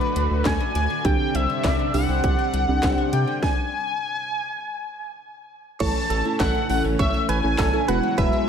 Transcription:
Already playing: qanun D3 F#3 A3 D4, string machine D3 A3 F#4, synth keys A3 D4 A4, analog synth lead B4
0.01 qanun D5
0.16 analog synth bass D2, qanun D3, closed hi-hat
0.31 analog synth bass D2
0.45 analog synth bass D2, qanun A3, analog synth lead G#5, kick, snare, clap, closed hi-hat
0.60 qanun D4
0.75 analog synth bass D2, qanun D5, analog synth lead G#5, closed hi-hat
0.90 qanun D3
1.05 analog synth bass C2, string machine C3 G3 D4, qanun D3, synth keys C4 D4 G4, analog synth lead G5, kick, closed hi-hat
1.35 analog synth bass C2, qanun C4, analog synth lead E5, closed hi-hat
1.49 qanun D4
1.64 analog synth bass C2, qanun D5, kick, snare, clap, closed hi-hat
1.79 qanun D3
1.94 analog synth bass C2, qanun G3, synth keys C4 D4 G4, analog synth lead F#5, open hi-hat
2.09 analog synth bass C2, qanun C4
2.24 analog synth bass C2, qanun D4, kick, closed hi-hat
2.39 qanun D5
2.53 analog synth bass C2, qanun D3, closed hi-hat
2.68 analog synth bass C2, synth keys C4 D4 G4
2.83 analog synth bass C2, qanun C4, kick, snare, clap, closed hi-hat
2.98 qanun D4
3.13 analog synth bass C3, qanun D5, analog synth lead G5, closed hi-hat
3.27 qanun D3
3.42 analog synth lead G#5, kick, snare
5.80 analog synth bass A1, string machine E3 A3 C#4, qanun E3, synth keys A3 C#4 E4 A4, clean electric guitar C#5, analog synth lead A5, kick, closed hi-hat, crash
5.95 qanun A3
6.10 analog synth bass A1, qanun C#4, clean electric guitar A4, closed hi-hat
6.25 synth keys A3 C#4 E4 A4, qanun E4
6.40 analog synth bass A1, qanun E5, analog synth lead F#5, kick, snare, clap, closed hi-hat
6.55 qanun E3
6.69 analog synth bass A1, synth keys A3 C#4 E4 A4, qanun A3, analog synth lead F#5, open hi-hat
6.84 analog synth bass A1, qanun C#4
6.99 analog synth bass A1, clean electric guitar C#5, analog synth lead E5, kick, closed hi-hat
7.14 qanun E5
7.29 analog synth bass A1, qanun E3, clean electric guitar B4, analog synth lead G#5, closed hi-hat
7.44 analog synth bass A1, synth keys A3 C#4 E4 A4
7.58 analog synth bass A1, qanun C#4, clean electric guitar A4, kick, snare, clap, closed hi-hat
7.73 synth keys A3 C#4 E4 A4, qanun E4
7.88 analog synth bass E1, string machine F#3 G#3 E4, synth keys G#3 B3 E4 F#4, qanun F#4, clean electric guitar B4, analog synth lead F#5, closed hi-hat
8.03 qanun F#3
8.18 analog synth bass E1, qanun F#3, clean electric guitar B4, analog synth lead E5, kick, closed hi-hat
8.33 qanun G#3

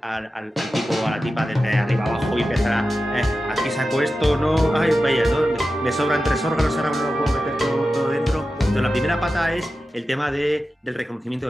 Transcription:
0.56 snare
0.74 snare
0.90 snare
1.06 high tom
1.22 high tom
1.39 high tom
1.55 alto saxophone G#4, mid tom
1.60 horn section C4 F4 G#4
1.73 mid tom
1.89 mid tom
2.06 floor tom
2.22 floor tom
2.40 floor tom
2.54 upright bass G#1, upright piano G#2 C4 D#4 F4, string section F3 G#3 C4 D#4, alto saxophone G#4, tonewheel organ C5 F5 D#6, kick, closed hi-hat
2.59 horn section C4 F4 G#4, upright piano G#4
2.90 closed hi-hat
3.23 kick, closed hi-hat
3.56 upright bass D#2, horn section D#4, alto saxophone C5, cross-stick, closed hi-hat
3.60 horn section F4 C5
3.91 closed hi-hat
4.24 upright bass G#1, kick, closed hi-hat
4.54 upright bass A#1, upright piano A#2 A#3 D4 F4, tonewheel organ A#4 D6, kick, closed hi-hat
4.59 string section G#3 A#3 D4, horn section D4 F4 A#4, upright piano G4, alto saxophone A#4
4.65 upright piano G#3
4.91 closed hi-hat
5.25 kick, closed hi-hat
5.58 upright bass F2, horn section D4 G4, alto saxophone G4, cross-stick, closed hi-hat
5.93 closed hi-hat
6.25 upright bass D2, kick, closed hi-hat
6.56 upright bass D#2, upright piano D#3 A#3 C#4 D#4, string section G3, alto saxophone G4, kick, closed hi-hat
6.60 string section D#3 C#4, horn section A#3 C#4 G4, upright piano F4, tonewheel organ D#5 C#6
6.66 upright piano G4
6.93 closed hi-hat
7.26 kick, closed hi-hat
7.59 upright bass A#2, alto saxophone A#4, cross-stick, closed hi-hat
7.64 horn section C#4 G4 A#4
7.94 closed hi-hat
8.26 upright bass G1, kick, closed hi-hat
8.58 upright bass G#1, upright piano G#2 G#3 C4 D#4, string section D#3 C4, horn section D#4 G4 C5, tonewheel organ C5 C6, alto saxophone C5, kick, closed hi-hat
8.63 upright piano G3
8.95 closed hi-hat
9.28 kick, closed hi-hat
9.61 upright bass D#2, cross-stick, closed hi-hat
9.95 upright piano D#5, closed hi-hat
10.12 upright piano G5
10.28 upright bass G1, upright piano G#5, kick, closed hi-hat

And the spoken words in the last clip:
al, tipo a la tipa de arriba abajo y empezar a, eh, aquí saco esto, ¿no? Ay, vaya, ¿no? Me sobran tres órganos, ahora no lo puedo meter todo, todo dentro. Entonces, la primera pata es el tema de, del reconocimiento